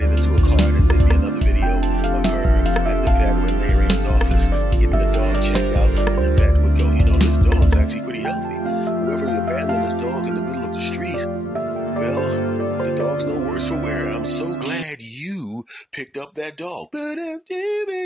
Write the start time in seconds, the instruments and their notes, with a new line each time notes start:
Already playing: 808-style bass D2, analog synth pad D3 A3 C4 D4 F4, synth keys D4 D5, felt piano D5
0.17 synth keys F4, closed hi-hat
0.38 808-style bass D2, synth keys D5, kick, closed hi-hat
0.45 closed hi-hat
0.52 closed hi-hat
0.59 synth keys D4, snare, closed hi-hat
0.79 808-style bass D2, kick
0.90 cross-stick
1.00 808-style bass D2, synth keys D5, kick, closed hi-hat
1.10 cross-stick
1.41 808-style bass F1, analog synth pad F3 G4 A4, synth keys E5, kick, closed hi-hat
1.62 808-style bass F1, synth keys F4, felt piano G5
1.82 synth keys A5, closed hi-hat
2.03 synth keys C4, felt piano F5, closed hi-hat
2.24 synth keys F4, felt piano E5, snare, closed hi-hat
2.45 808-style bass F1, synth keys F6, kick
2.66 felt piano F5, closed hi-hat
2.76 cross-stick
2.85 synth keys F4, felt piano E5
3.07 808-style bass F1, felt piano F5, synth keys A5, kick, closed hi-hat
3.27 synth keys C4
3.48 synth keys F4, closed hi-hat
3.69 808-style bass F1, synth keys F6, kick, open hi-hat
3.90 808-style bass G1, snare, closed hi-hat
4.10 808-style bass F1, kick
4.21 cross-stick
4.31 808-style bass F1, synth keys F5, kick, closed hi-hat
4.52 808-style bass G1, felt piano D5
4.72 808-style bass G1, analog synth pad G3 D4 F4 A#4, synth keys F4, kick, closed hi-hat
4.93 808-style bass G1, synth keys G4, felt piano E5
5.14 synth keys G5, closed hi-hat
5.34 synth keys F4, felt piano D5, closed hi-hat
5.55 synth keys G4, felt piano C5, snare, closed hi-hat
5.76 808-style bass G1, synth keys G5, kick
5.97 synth keys F4, felt piano D5, closed hi-hat
6.07 cross-stick
6.17 808-style bass D2, synth keys G4, felt piano C5
6.38 808-style bass D2, analog synth pad D3 A3 C4 F4 E5, felt piano D5, synth keys D5, kick, closed hi-hat
6.59 synth keys D4
6.79 synth keys F4, closed hi-hat
7.00 808-style bass D2, synth keys D5, kick, closed hi-hat
7.07 closed hi-hat
7.14 closed hi-hat
7.21 synth keys D4, snare, closed hi-hat
7.41 808-style bass D2, kick
7.52 cross-stick
7.62 808-style bass D2, synth keys D5, kick, closed hi-hat
7.72 cross-stick
8.03 analog synth pad F2 F3 A3 F4 G4, synth keys E5
8.24 synth keys F4, felt piano G5
8.45 synth keys A5
8.65 synth keys C4, felt piano F5
8.87 synth keys F4, felt piano E5
9.07 synth keys F6
9.28 felt piano F5
9.47 synth keys F4, felt piano E5
9.69 felt piano F5, synth keys A5
9.89 synth keys C4
10.11 synth keys F4
10.31 synth keys F6
10.93 synth keys F5
11.14 felt piano D5
11.34 analog synth pad G2 D3 A#3 F4 A4, synth keys F4
11.55 synth keys G4, felt piano E5
11.76 synth keys G5
11.96 synth keys F4, felt piano D5
12.17 synth keys G4, felt piano C5
12.38 synth keys G5
12.59 synth keys F4, felt piano D5
12.79 synth keys G4, felt piano C5
13.00 analog synth pad D2 C4 E5, felt piano D5, synth keys D5
13.21 synth keys D4
13.41 synth keys F4
13.62 synth keys D5
13.83 synth keys D4
14.24 synth keys D5
14.65 analog synth pad E3 F3 C4 G4 A4, closed hi-hat, crash